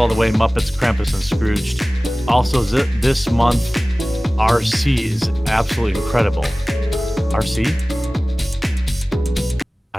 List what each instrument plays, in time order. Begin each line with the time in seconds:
0.09 fm bass B1, synth stab D4 E4 A4 C#5, cross-stick, open hi-hat, shekere
0.24 shekere
0.34 kick, shekere
0.48 shekere
0.58 fm bass F#1, open hi-hat, shekere
0.73 shekere
0.83 kick, clap, shekere
0.96 shekere
1.07 fm bass F#1, open hi-hat, shekere
1.20 shekere
1.31 synth stab D4 F#4 G#4 B4, kick, high conga, shekere
1.45 high conga, shekere
1.56 fm bass B1, open hi-hat, low conga, shekere
1.69 shekere
1.80 kick, clap, shekere
1.94 shekere
2.04 fm bass B1, synth stab D4 F#4 G#4 B4, open hi-hat, shekere
2.18 shekere
2.29 kick, low conga, shekere
2.42 shekere
2.54 fm bass F#1, cross-stick, open hi-hat, shekere
2.67 shekere
2.78 kick, clap, shekere
2.91 shekere
3.03 fm bass F#1, open hi-hat, shekere
3.16 shekere
3.26 synth stab E4 F#4 B4 C#5, kick, high conga, shekere
3.40 high conga, shekere
3.51 fm bass A1, open hi-hat, low conga, shekere
3.65 shekere
3.76 kick, clap, shekere
3.89 shekere
3.99 fm bass A1, synth stab E4 F#4 B4 C#5, open hi-hat, shekere
4.14 shekere
4.25 kick, shekere
4.38 shekere
4.48 fm bass A2, open hi-hat, shekere
4.61 shekere
4.73 kick, clap, shekere
4.87 shekere
4.97 fm bass A2, open hi-hat, shekere
5.11 shekere
5.21 synth stab E4 G#4 A4 C#5, kick, high conga, shekere
5.35 high conga, shekere
5.46 fm bass F#1, open hi-hat, low conga, shekere
5.60 shekere
5.71 kick, clap, shekere
5.84 shekere
5.94 fm bass F#1, synth stab E4 G#4 A4 C#5, cross-stick, open hi-hat, shekere
6.09 shekere
6.19 kick, low conga, shekere
6.32 shekere
6.44 fm bass F#1, cross-stick, clap, open hi-hat, shekere
6.58 shekere
6.68 synth stab E4 G#4 A4 C#5, kick, clap, shekere
6.82 shekere
6.92 fm bass F#1, synth stab E4 G#4 A4 E5, open hi-hat, shekere
7.07 shekere
7.16 synth stab D4 E4 A4 C#5, kick, high conga, shekere
7.30 closed hi-hat, high conga, shekere
7.41 fm bass B1, open hi-hat, low conga, shekere
7.54 closed hi-hat, shekere
7.66 kick, clap, shekere
7.79 closed hi-hat, shekere
7.89 fm bass B1, synth stab D4 E4 A4 C#5, cross-stick, open hi-hat, shekere
8.03 closed hi-hat, shekere
8.15 kick, shekere
8.28 shekere
8.39 fm bass F#1, open hi-hat, shekere
8.53 closed hi-hat, shekere
8.63 kick, clap, shekere
8.77 closed hi-hat, shekere
8.87 fm bass F#1, open hi-hat, shekere
9.01 closed hi-hat, shekere
9.11 synth stab D4 F#4 G#4 B4, kick, high conga, shekere
9.26 closed hi-hat, high conga, shekere
9.36 fm bass B1, open hi-hat, low conga, shekere
9.50 closed hi-hat, shekere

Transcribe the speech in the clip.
All the Way, Muppets, Krampus, and Scrooged. Also, zi- this month, RC is absolutely incredible. RC? I